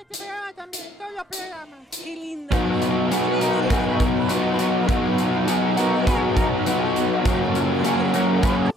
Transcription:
0.14 closed hi-hat soft
0.73 closed hi-hat medium
1.33 closed hi-hat medium
1.93 closed hi-hat soft
2.51 3.68 B2 medium
2.51 3.09 F#3 medium
2.51 2.83 B3 medium
2.51 2.82 D#4 medium
2.51 2.84 F#4 medium
2.51 2.80 F#4 medium
2.51 kick medium
2.51 closed hi-hat medium
2.81 3.11 B3 medium
2.81 3.12 D#4 medium
2.81 3.11 F4 medium
2.81 3.13 F#4 medium
2.81 closed hi-hat medium
3.10 3.69 F#3 medium
3.10 3.42 B3 medium
3.10 3.41 D#4 medium
3.10 3.39 F#4 medium
3.10 3.40 G#4 medium
3.10 closed hi-hat medium
3.40 3.69 B3 soft
3.40 3.70 D#4 medium
3.40 3.71 F#4 medium
3.40 3.70 A#4 medium
3.40 closed hi-hat medium
3.69 4.29 B2 medium
3.69 4.28 F#3 medium
3.69 4.01 B3 medium
3.69 3.99 D#4 medium
3.69 3.98 F#4 medium
3.69 4.00 G#4 medium
3.69 kick medium
3.69 closed hi-hat medium
3.99 4.28 B3 medium
3.99 4.30 D#4 medium
3.99 4.31 F#4 medium
3.99 4.29 F#4 medium
3.99 kick medium
3.99 closed hi-hat medium
4.28 4.88 F#3 medium
4.28 4.59 B3 medium
4.28 4.58 D#4 medium
4.28 4.59 F4 medium
4.28 4.57 F#4 medium
4.28 closed hi-hat medium
4.57 4.88 B3 medium
4.57 4.89 D#4 medium
4.57 4.90 F#4 medium
4.57 4.88 F#4 medium
4.57 closed hi-hat medium
4.87 5.47 B2 medium
4.87 5.46 F#3 medium
4.87 5.19 B3 medium
4.87 5.18 D#4 medium
4.87 5.17 F#4 medium
4.87 kick loud
4.87 closed hi-hat medium
5.17 5.47 B3 medium
5.17 5.48 D#4 medium
5.17 5.48 F4 medium
5.17 5.49 F#4 medium
5.17 closed hi-hat medium
5.47 6.07 F#3 medium
5.47 5.78 B3 medium
5.47 5.77 D#4 medium
5.47 5.76 F#4 medium
5.47 5.77 G#4 medium
5.47 closed hi-hat medium
5.77 6.07 B3 medium
5.77 6.08 D#4 medium
5.77 6.09 F#4 medium
5.77 6.07 A#4 medium
5.77 closed hi-hat medium
6.06 6.66 B2 medium
6.06 6.64 F#3 medium
6.06 6.37 B3 medium
6.06 6.36 D#4 medium
6.06 6.35 F#4 medium
6.06 6.37 G#4 medium
6.06 kick loud
6.06 closed hi-hat medium
6.35 6.65 B3 medium
6.35 6.65 D#4 medium
6.35 6.67 F#4 medium
6.35 kick medium
6.35 closed hi-hat medium
6.64 7.24 F#3 medium
6.64 6.96 B3 medium
6.64 6.95 D#4 medium
6.64 6.96 F4 medium
6.64 6.94 F#4 medium
6.64 closed hi-hat medium
6.94 7.24 B3 soft
6.94 7.23 D#4 medium
6.94 7.26 F#4 medium
6.94 7.25 F#4 medium
6.94 closed hi-hat soft
7.23 8.41 F#2 medium
7.23 7.84 C#3 medium
7.23 7.56 F#3 medium
7.23 7.55 A#3 medium
7.23 7.54 C#4 medium
7.23 7.58 F#4 medium
7.23 7.53 F#4 medium
7.23 kick medium
7.23 closed hi-hat medium
7.54 7.82 F#3 soft
7.54 7.83 A#3 medium
7.54 7.84 C#4 medium
7.54 8.71 F4 medium
7.54 7.85 F#4 medium
7.54 closed hi-hat medium
7.83 8.15 F#3 medium
7.83 8.14 A#3 medium
7.83 8.13 C#4 medium
7.83 8.12 F#4 medium
7.83 8.14 G#4 medium
7.83 closed hi-hat medium
8.12 8.42 F#3 medium
8.12 8.43 A#3 medium
8.12 8.43 C#4 medium
8.12 8.44 F#4 medium
8.12 8.43 A#4 medium
8.12 closed hi-hat medium
8.41 8.71 F#2 medium
8.41 8.71 C#3 medium
8.41 8.71 F#3 medium
8.41 8.71 A#3 medium
8.41 8.71 C#4 medium
8.41 8.71 F#4 medium
8.41 8.71 G#4 medium
8.41 kick loud
8.41 closed hi-hat medium

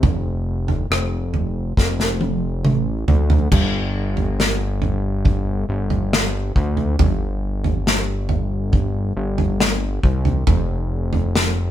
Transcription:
0.03 0.87 F1 loud
0.03 kick loud
0.03 floor tom loud
0.68 floor tom medium
0.91 1.74 F1 medium
0.91 cross-stick loud
1.34 floor tom medium
1.77 2.66 F1 loud
1.77 kick medium
1.77 snare medium
2.00 snare medium
2.21 high tom medium
2.64 3.05 A1 medium
2.64 mid tom medium
3.08 3.48 D2 medium
3.08 floor tom medium
3.30 floor tom medium
3.52 5.65 G1 loud
3.52 kick medium
3.52 floor tom loud
3.52 crash medium
4.17 floor tom medium
4.40 snare loud
4.82 floor tom medium
5.25 kick medium
5.25 floor tom medium
5.69 6.52 G1 medium
5.90 floor tom medium
6.13 snare loud
6.55 6.96 D2 medium
6.55 kick medium
6.77 floor tom medium
6.99 9.13 G1 medium
6.99 kick loud
6.99 floor tom loud
7.64 floor tom medium
7.87 snare loud
8.29 floor tom medium
8.73 kick medium
8.73 floor tom medium
9.16 10.00 G1 loud
9.38 floor tom medium
9.60 snare loud
10.03 10.44 C2 medium
10.03 kick medium
10.25 floor tom medium
10.47 11.70 F1 loud
10.47 kick loud
10.47 floor tom loud
11.13 floor tom medium
11.35 snare loud

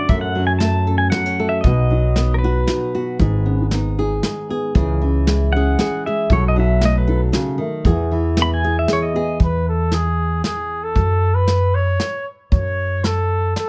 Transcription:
0.00 0.15 D4 medium
0.00 0.15 F#4 medium
0.09 1.09 F#2 loud
0.09 1.62 F#2 medium
0.09 0.61 A3 medium
0.09 0.86 A4 medium
0.09 0.21 E5 medium
0.09 kick loud
0.09 closed hi-hat medium
0.21 0.46 F#5 loud
0.35 1.61 F#3 medium
0.35 0.86 C#4 medium
0.47 0.52 G#5 loud
0.59 1.61 A3 medium
0.59 1.38 A3 medium
0.59 0.98 A5 medium
0.59 snare medium
0.59 closed hi-hat medium
0.87 1.70 C#4 medium
0.87 1.38 A4 medium
0.98 1.10 G#5 medium
1.10 1.26 B3 medium
1.10 1.70 F#4 medium
1.10 1.52 F#5 loud
1.10 snare medium
1.10 closed hi-hat medium
1.26 1.65 C#4 soft
1.40 1.65 A3 medium
1.40 1.62 A4 medium
1.49 1.64 E5 medium
1.61 2.64 B1 loud
1.61 2.16 B3 medium
1.61 2.36 D#5 medium
1.61 kick medium
1.61 closed hi-hat soft
1.66 3.17 B2 medium
1.66 2.43 F#4 medium
1.90 3.17 F#3 medium
1.90 2.41 D#4 medium
2.16 2.93 B3 medium
2.16 3.17 B3 medium
2.16 snare medium
2.16 closed hi-hat soft
2.34 2.38 A#4 medium
2.39 3.66 B4 medium
2.43 3.25 D#4 medium
2.43 2.93 F#4 medium
2.67 3.17 D#4 medium
2.67 3.25 F#4 medium
2.67 snare medium
2.67 closed hi-hat medium
2.95 3.25 B3 medium
2.95 3.17 F#4 medium
3.19 4.19 G#1 loud
3.19 4.72 G#2 medium
3.19 4.76 D#3 medium
3.19 3.98 G#4 medium
3.19 kick medium
3.19 closed hi-hat medium
3.46 4.72 B3 medium
3.46 3.58 C#4 medium
3.60 3.97 D#4 medium
3.71 4.48 B3 medium
3.71 4.73 D#4 medium
3.71 snare medium
3.71 closed hi-hat medium
3.98 4.80 D#4 medium
3.98 4.24 G#4 medium
4.23 4.80 G#4 medium
4.23 4.49 G#4 medium
4.23 snare medium
4.23 closed hi-hat medium
4.49 4.80 B3 medium
4.49 4.72 G#4 medium
4.75 5.74 C#2 loud
4.75 5.01 C#3 medium
4.75 6.30 E3 medium
4.75 5.53 G#4 medium
4.75 kick medium
4.75 closed hi-hat medium
5.01 6.27 E3 medium
5.01 5.53 C#4 medium
5.27 6.04 G#3 medium
5.27 6.28 E4 medium
5.27 snare medium
5.27 closed hi-hat medium
5.53 6.36 C#4 medium
5.53 5.79 G#4 medium
5.53 6.06 F#5 loud
5.79 6.36 G#4 medium
5.79 6.05 G#4 medium
5.79 snare medium
5.79 closed hi-hat soft
6.06 6.36 G#3 medium
6.06 6.28 G#4 medium
6.06 6.32 E5 loud
6.30 7.29 B1 loud
6.30 7.32 B2 medium
6.30 7.86 F#3 medium
6.30 7.06 A4 medium
6.30 6.43 C#5 medium
6.30 kick medium
6.30 closed hi-hat soft
6.48 6.58 D#5 medium
6.56 7.57 F#3 medium
6.56 7.06 D#4 medium
6.56 6.82 E5 medium
6.81 7.82 A3 medium
6.81 7.58 A3 medium
6.81 snare medium
6.81 closed hi-hat medium
6.85 6.97 D#5 medium
6.98 7.20 B4 medium
7.08 7.90 D#4 medium
7.08 7.82 A4 medium
7.32 7.59 C#3 medium
7.32 7.90 F#4 medium
7.32 snare medium
7.32 closed hi-hat medium
7.58 7.84 D#3 medium
7.58 7.91 A3 medium
7.85 10.96 E2 medium
7.85 8.85 E2 loud
7.85 9.41 E3 medium
7.85 8.63 G#4 medium
7.85 kick loud
7.85 closed hi-hat medium
8.11 9.38 E3 medium
8.11 8.61 E4 medium
8.37 9.12 B3 medium
8.37 9.38 B3 medium
8.37 snare medium
8.37 closed hi-hat medium
8.42 8.53 B5 loud
8.54 8.76 G#5 loud
8.63 9.46 E4 medium
8.63 9.15 G#4 medium
8.79 8.90 E5 medium
8.88 9.38 E4 medium
8.88 9.45 G#4 medium
8.88 snare medium
8.88 closed hi-hat medium
8.93 9.04 C#5 loud
9.02 9.38 D#5 medium
9.13 9.45 B3 medium
9.13 9.38 G#4 medium
9.40 10.40 E2 medium
9.40 9.66 B4 medium
9.40 kick medium
9.40 closed hi-hat soft
9.68 9.95 A4 medium
9.92 10.43 G#4 medium
9.92 snare medium
9.92 closed hi-hat soft
10.44 10.84 G#4 medium
10.44 snare medium
10.44 closed hi-hat soft
10.83 11.36 A4 medium
10.95 11.96 F#2 loud
10.95 kick medium
10.95 closed hi-hat soft
11.34 11.76 B4 medium
11.47 snare medium
11.47 closed hi-hat soft
11.74 12.26 C#5 medium
12.00 snare medium
12.00 closed hi-hat soft
12.52 13.52 F#2 medium
12.52 13.06 C#5 medium
12.52 kick medium
12.52 closed hi-hat soft
13.04 13.56 A4 medium
13.04 snare medium
13.04 closed hi-hat medium
13.56 13.69 A4 medium
13.56 snare medium
13.56 closed hi-hat soft

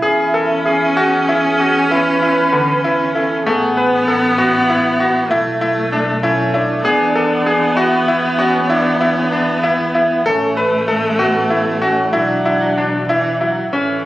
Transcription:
0.00 3.47 E2 medium
0.00 3.41 C#4 loud
0.00 0.99 E4 medium
0.00 0.25 G#4 medium
0.34 0.56 A4 medium
0.66 0.88 G#4 medium
0.97 1.19 F#4 medium
0.97 1.92 G#4 medium
1.29 1.50 E4 medium
1.60 1.82 F#4 medium
1.91 2.13 E4 medium
1.91 2.83 B4 loud
2.22 2.44 E4 medium
2.53 2.74 D3 medium
2.84 3.06 E4 medium
2.84 3.13 B4 medium
3.14 3.37 E4 medium
3.14 3.46 A4 medium
3.44 5.31 A1 medium
3.44 3.68 A3 medium
3.44 5.32 B3 loud
3.44 4.11 G#4 medium
3.77 3.99 B4 medium
4.08 4.30 A4 medium
4.38 5.57 E4 medium
4.38 4.60 F#4 medium
4.70 4.91 E4 medium
5.00 5.22 F#4 medium
5.30 6.85 B1 medium
5.30 6.22 A3 loud
5.30 5.52 E4 medium
5.61 5.83 E4 medium
5.92 6.14 D4 medium
6.22 6.85 A3 medium
6.22 6.56 C#4 medium
6.22 6.45 E4 medium
6.54 7.79 D4 medium
6.54 6.76 E4 medium
6.84 10.27 E2 medium
6.84 10.27 B3 loud
6.84 7.06 G#4 medium
7.15 7.37 A4 medium
7.46 7.68 G#4 medium
7.77 8.40 E4 loud
7.77 7.98 F#4 medium
8.08 8.30 E4 medium
8.38 8.69 C#4 medium
8.38 8.60 F#4 medium
8.70 8.98 D4 loud
8.70 8.91 E4 medium
8.96 9.07 E4 medium
9.01 9.23 E4 medium
9.05 9.15 D4 medium
9.14 9.24 C#4 medium
9.22 9.33 D4 medium
9.31 9.54 D4 medium
9.31 9.62 E4 medium
9.63 10.21 E4 medium
9.63 9.85 E4 medium
9.95 10.16 E4 medium
10.25 12.15 A1 medium
10.25 12.15 A3 loud
10.25 10.59 C#4 medium
10.25 10.48 A4 medium
10.57 10.79 B4 medium
10.88 11.14 A3 medium
10.88 11.10 A4 medium
11.12 11.20 C#4 medium
11.19 11.81 B3 medium
11.19 11.41 F#4 medium
11.50 11.72 E4 medium
11.82 12.07 C#4 medium
11.82 12.04 F#4 medium
12.05 12.14 E4 medium
12.13 13.69 E1 medium
12.13 13.07 F#3 medium
12.13 13.41 D4 medium
12.13 12.35 E4 medium
12.45 12.68 E4 medium
12.78 13.00 D4 medium
13.08 13.42 E3 medium
13.08 13.31 E4 medium
13.40 13.72 F#3 medium
13.40 13.63 E4 medium
13.72 14.05 A1 medium
13.72 14.05 E3 medium
13.72 14.05 A3 medium
13.72 13.95 C#4 medium

